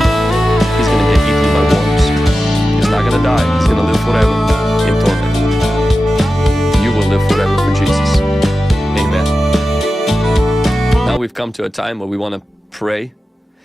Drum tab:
CC |----------------|x---------------|----------------|----------------|
HH |o-o-o-o-o-o-o-o-|--x-x-x-x-x-x-x-|x-x-x-x-x-x-x-x-|x-x-x-x-x-x-x-x-|
SD |----o-------o--o|----o-------o---|----o--o----o---|----o-------o---|
BD |o-------o-----o-|o---------o---o-|o---------o---o-|o---------o---o-|

CC |----------------|
HH |x-x-x-x-x-x-x-x-|
SD |----o-------o---|
BD |----------o---o-|